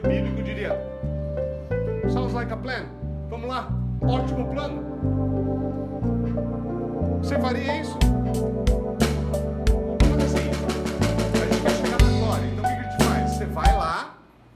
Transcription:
<<
  \new Staff \with { instrumentName = "Felt piano" } { \time 6/8 \key g \major \tempo 4. = 60 << { c''4 d''4 c''8 b'16 a'16 | g'2 r4 | r2. | r2 d''8 a''8 |
r2. | r2 r8 d''8~ | d''4 fis''4. g''8 | } \\ { <g c' d'>4. r4. | <g b d'>2. | c8 c'8 d'8 c'8 g'8 c'8 | bes8 d''8 f'8 d''8 bes8 d''8 |
b8 a'8 b'8 a'8 d''8 a'8 | d8 d'8 fis'8 d'8 a'8 d'8 | <g a b>8 r4 <g a b>8 r4 | } >> }
  \new Staff \with { instrumentName = "Tonewheel organ" } { \time 6/8 \key g \major r2. | r2. | c'2. | c'2. |
b2. | d'2. | r2. | }
  \new Staff \with { instrumentName = "Tonewheel organ" } { \clef bass \time 6/8 \key g \major << { r2. | r2. | g2. | bes2. |
a2.~ | a2. | r2. | } \\ { r2. | r2. | d2.~ | d2. |
g2. | fis2. | r2. | } >> }
  \new Staff \with { instrumentName = "Fingered electric bass" } { \clef bass \time 6/8 \key g \major c,4. d,4 a,,8 | b,,4. d,4 b,,8 | c,4. g,,4. | bes,,4. f,4. |
b,,4. d,4. | d,4. a,,4. | g,,4. d,4. | }
  \new DrumStaff \with { instrumentName = "Drums" } \drummode { \time 6/8 r4. r4. | r4. r4. | r4. r4. | r4. r4. |
<hh bd>8 hh8 <hh bd>8 <hh sn>8 hh8 <hh bd>8 | <bd sn>16 sn16 sn16 sn16 sn16 sn16 sn16 sn16 sn16 sn16 sn16 sn16 | <cymc bd>8 hh8 hh8 <hh sn>8 hh8 <hh bd>8 | }
>>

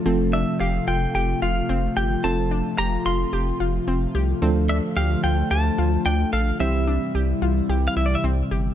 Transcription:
<<
  \new Staff \with { instrumentName = "Clean electric guitar" } { \time 4/4 \key f \major \tempo 4 = 110 r8 e''8 f''8 g''8 g''8 f''4 g''8 | a''4 bes''8 c'''4 r4. | r8 e''8 f''8 g''8 a''4 g''8 f''8 | e''2~ \tuplet 3/2 { e''8 f''16 e''16 d''16 e''16 } r4 | }
  \new Staff \with { instrumentName = "Synth pluck" } { \time 4/4 \key f \major c'8 d'8 g'8 f'8 g'8 f'8 c'8 g'8 | c'8 d'8 g'8 f'8 g'8 f'8 c'8 g'8 | c'8 d'8 g'8 f'8 g'8 f'8 d'8 a'8 | c'8 d'8 g'8 f'8 g'8 e'8 c'8 g'8 | }
  \new Staff \with { instrumentName = "FM electric piano" } { \time 4/4 \key f \major <f a c' f' a'>1 | <f a c' f' a'>1 | <f a d' f' a'>1 | <e g c' e' g'>1 | }
  \new Staff \with { instrumentName = "Analog synth pad" } { \clef bass \time 4/4 \key f \major << { f'1~ | f'1~ | f'1 | e'1 | } \\ { <c f a>1~ | <c f a>1 | <d f a>1 | <c e g>1 | } >> }
  \new Staff \with { instrumentName = "Analog synth bass" } { \clef bass \time 4/4 \key f \major f,,4 f,,8 f,,8 f,,8 f,,8 f,,8 g,,8 | f,,4 f,,8 f,,8 f,,8 f,,8 f,,8 c,8 | d,4 d,8 d,8 d,8 d,8 d,8 bes,,8 | c,4 c,8 c,8 c,8 c,8 c,8 g,,8 | }
>>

